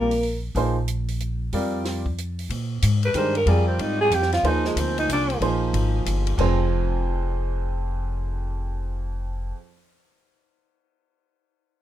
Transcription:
Already playing: upright bass A#1, trombone A#3, alto saxophone A#4
0.11 open hi-hat
0.23 open hi-hat
0.55 upright bass A#1, grand piano F3 A#3 D#4 G#4 C5, open hi-hat
0.88 closed hi-hat
1.08 open hi-hat
1.20 closed hi-hat
1.52 upright bass F2, grand piano G3 C4 F4 A#4 D5, open hi-hat
1.85 snare, open hi-hat
2.06 kick
2.18 closed hi-hat
2.39 open hi-hat
2.49 upright bass A#2, ride
2.82 upright bass G#2, hi-hat pedal, ride
3.03 alto saxophone B4, ride
3.14 upright bass G2, grand piano D#3 G#3 D4 G4 A#4, alto saxophone C5, hi-hat pedal, ride
3.35 alto saxophone A#4, ride
3.46 upright bass F2, grand piano G3 C4 F4 A#4 D5, alto saxophone G#4, ride
3.67 alto saxophone C4
3.79 upright bass G#2, alto saxophone D#4, ride
4.01 alto saxophone G#4
4.10 upright bass F2, hi-hat pedal, ride
4.15 alto saxophone G4
4.22 snare
4.32 alto saxophone F4, snare, ride
4.43 upright bass D#2, grand piano F3 A#3 D#4 G#4 C5, alto saxophone D#4, ride
4.65 alto saxophone G#3, snare
4.76 upright bass D2, alto saxophone C4, hi-hat pedal, ride
4.98 alto saxophone D#4, ride
5.08 upright bass C2, hi-hat pedal, ride
5.12 alto saxophone D4
5.30 ride
5.40 upright bass A#1, grand piano F3 A#3 D#4 G#4 C5, ride
5.73 upright bass G#1, ride
6.06 upright bass G1, hi-hat pedal, ride
6.27 ride
6.38 upright bass F1, grand piano F2 F3 C4 G#4 C5, kick, crash

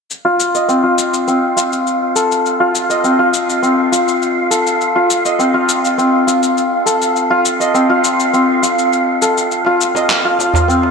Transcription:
0.10 synth texture F5, shaker
0.25 santur F4
0.40 shaker
0.55 santur D#5, shaker
0.68 santur C4, shaker
0.83 santur F4
0.98 shaker
1.14 shaker
1.27 santur C4, shaker
1.56 santur F4, shaker
1.72 shaker
1.87 shaker
2.16 santur A4, shaker
2.31 shaker
2.46 shaker
2.60 santur F4
2.75 shaker
2.90 santur D#5, shaker
3.04 santur C4, shaker
3.19 santur F4
3.34 shaker
3.49 shaker
3.62 santur C4, shaker
3.92 santur F4, shaker
4.08 shaker
4.22 shaker
4.51 santur A4, shaker
4.67 shaker
4.81 shaker
4.96 santur F4
5.10 shaker
5.25 santur D#5, shaker
5.39 santur C4, shaker
5.54 santur F4
5.69 shaker
5.85 shaker
5.98 santur C4, shaker
6.27 santur F4, shaker
6.43 shaker
6.57 shaker
6.86 santur A4, shaker
7.02 shaker
7.16 shaker
7.30 santur F4
7.45 shaker
7.60 santur D#5, shaker
7.74 santur C4, shaker
7.90 santur F4
8.04 shaker
8.20 shaker
8.33 santur C4, shaker
8.63 santur F4, shaker
8.78 shaker
8.93 shaker
9.22 santur A4, shaker
9.37 shaker
9.51 shaker
9.65 santur F4, darbuka tek
9.81 shaker
9.95 santur D#5, darbuka tek, shaker
10.10 santur F5, clap, darbuka ka, shaker
10.25 santur F4
10.39 darbuka ka, shaker
10.54 darbuka ka, darbuka tek, darbuka dum, shaker
10.68 santur C4, shaker
10.83 darbuka ka

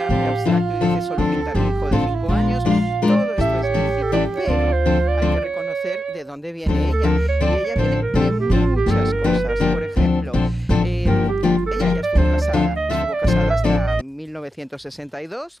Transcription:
Already playing: soprano saxophone G4
0.00 clarinet F5
0.09 upright bass A1, steel-string acoustic guitar D3 F3 C4 D4 A4
0.45 steel-string acoustic guitar D3 F3 C4 D4 A4, soprano saxophone F4
0.81 steel-string acoustic guitar D3 F3 C4 D4 A4
1.18 upright bass D2, steel-string acoustic guitar D3 F3 C4 D4 A4, soprano saxophone A4
1.55 upright bass G1, steel-string acoustic guitar D3 F3 C4 D4 A4, soprano saxophone G4
1.91 upright bass A1, steel-string acoustic guitar D3 F3 C4 D4 A4, soprano saxophone F4
2.15 soprano saxophone E4
2.28 upright bass A#1, steel-string acoustic guitar F3 G#3 D4 F4 A#4, soprano saxophone F4
2.65 steel-string acoustic guitar F3 G#3 D4 F4 A#4
2.70 clarinet F5
3.02 steel-string acoustic guitar F3 G#3 D4 F4 A#4
3.06 clarinet D5
3.38 upright bass A1, steel-string acoustic guitar E3 G3 C#4 E4 A4, soprano saxophone G4, clarinet E5
3.63 clarinet C#5
3.74 steel-string acoustic guitar E3 G3 C#4 E4 A4
4.02 clarinet A4
4.12 steel-string acoustic guitar E3 G3 C#4 E4 A4, clarinet D5
4.35 clarinet C#5
4.47 upright bass D2, steel-string acoustic guitar D3 F3 C4 D4 A4, soprano saxophone F4, clarinet D5
4.72 clarinet C5
4.85 steel-string acoustic guitar D3 F3 C4 D4 A4
5.08 clarinet D5
5.22 steel-string acoustic guitar D3 F3 C4 D4 A4
5.44 clarinet C#5
6.66 upright bass D2, steel-string acoustic guitar D3 F3 C4 D4 A4
6.92 clarinet A4
7.03 steel-string acoustic guitar D3 F3 C4 D4 A4, clarinet A#4
7.29 clarinet C#5
7.40 steel-string acoustic guitar D3 F3 C4 D4 A4, clarinet D5
7.65 clarinet C#5
7.76 upright bass A1, steel-string acoustic guitar D3 F3 C4 D4 A4, clarinet C5
8.02 clarinet A#4
8.14 upright bass A#1, steel-string acoustic guitar D3 F3 C4 D4 A4, clarinet A4
8.40 clarinet G4
8.50 upright bass A1, steel-string acoustic guitar D3 F3 C4 D4 A4, clarinet F4
8.76 clarinet G4
8.86 upright bass G1, steel-string acoustic guitar D3 F3 A#3 D4 G4
8.90 clarinet A4
9.13 clarinet A#4
9.24 steel-string acoustic guitar D3 F3 A#3 D4 G4, clarinet B4
9.48 clarinet A#4
9.60 steel-string acoustic guitar D3 F3 A#3 D4 G4
9.96 upright bass D2, steel-string acoustic guitar D3 F3 C4 D4 A4
10.33 upright bass A#1, steel-string acoustic guitar D3 F3 C4 D4 A4
10.69 upright bass A1, steel-string acoustic guitar D3 F3 C4 D4 A4
11.05 upright bass G1, steel-string acoustic guitar D3 F3 A#3 D4 G4, clarinet A#4
11.29 clarinet G4
11.43 steel-string acoustic guitar D3 F3 A#3 D4 G4, clarinet F4
11.66 clarinet A4
11.80 steel-string acoustic guitar D3 F3 A#3 D4 G4, clarinet A#4
12.03 clarinet D5
12.15 upright bass D2, steel-string acoustic guitar D3 F3 C4 D4 A4, clarinet C5
12.41 clarinet D5
12.53 steel-string acoustic guitar D3 F3 C4 D4 A4, clarinet F5
12.76 clarinet D#5
12.90 steel-string acoustic guitar D3 F3 C4 D4 A4, clarinet E5
13.13 clarinet D5
13.24 upright bass A1, steel-string acoustic guitar D3 F3 C4 D4 A4
13.28 clarinet C5
13.50 clarinet E5
13.64 steel-string acoustic guitar D3 F3 C4 D4 A4, clarinet D5
13.87 clarinet D#5

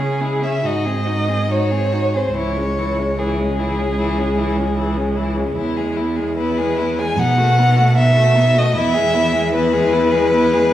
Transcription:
Already playing: cello C#3, violin G#4
0.00 viola C#4, violin G#4
0.21 viola G#3, violin E4
0.42 viola C#4, violin G#4 E5
0.64 cello G#2, viola D#4, violin F#4 D#5
0.85 viola C4, violin G#4
1.06 viola D#4, violin F#4
1.28 viola C4, violin G#4
1.50 viola D#4, violin F#4 C#5
1.70 viola C4, violin G#4
1.92 viola D#4, violin F#4
2.14 viola C4, violin G#4 C5
2.35 cello C#2, viola E3, violin E4 C#5
2.56 viola G#3, violin C#4
2.78 viola E3, violin E4
2.98 viola G#3, violin C#4
3.17 viola E3, violin E4 G#4
3.39 viola G#3, violin C#4
3.59 viola E3, violin E4
3.79 viola G#3, violin C#4
3.98 viola E3, violin E4
4.18 viola G#3, violin C#4
4.38 viola E3, violin E4
4.57 viola G#3, violin C#4
4.77 viola E3, violin E4
4.97 viola G#3, violin C#4
5.16 viola E3, violin E4
5.36 viola G#3, violin C#4
5.57 cello E2, viola B3, violin E4
5.77 viola G#3, violin G#4
5.97 viola B3, violin E4
6.16 viola G#3, violin G#4
6.37 viola B3, violin E4 B4
6.58 viola G#3, violin G#4
6.77 viola B3, violin E4
6.99 viola G#3, violin G#4 G#5
7.18 cello B2, viola B3, violin D#4 F#5
7.38 viola A3, violin F#4
7.58 viola B3, violin D#4
7.76 viola A3, violin F#4
7.96 viola B3, violin D#4 E5
8.15 viola A3, violin F#4
8.35 viola B3, violin D#4
8.54 viola A3, violin F#4 D#5
8.75 cello E2, viola B3, violin E4 E5
8.94 viola G#3, violin G#4
9.14 viola B3, violin E4
9.33 viola G#3, violin G#4
9.54 viola B3, violin E4 B4
9.73 viola G#3, violin G#4
9.93 viola B3, violin E4
10.12 viola G#3, violin G#4
10.32 viola B3, violin E4
10.53 viola G#3, violin G#4

